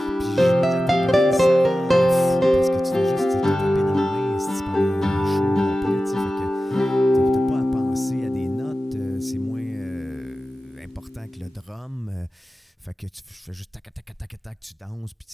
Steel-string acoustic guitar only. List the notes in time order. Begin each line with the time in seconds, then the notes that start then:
Already playing: G3 D4 E4 G4
0.37 C3 F3 C4 F4 G4
0.87 F3 C4 F4 G4
1.13 C4 F4 G4
1.38 F3 C4 F4 G4
1.89 C3 F3 C4 F4 G4
2.41 F3 C4 F4 G4
2.91 F3 C4 F4 G4
3.17 C4 F4 G4
3.43 G2 D3 G3 D4 G4 A4
3.94 G3 D4 G4 A4
4.47 G3 D4 G4 A4
4.74 G3 D4 G4 A4
5.01 G2 D3 G3 D4 G4 A4
5.56 G3 D4 G4 A4
5.84 G3 D4 G4 A4
6.13 G3 D4 G4 A4
6.71 C3 G3
6.76 C4 E4 G4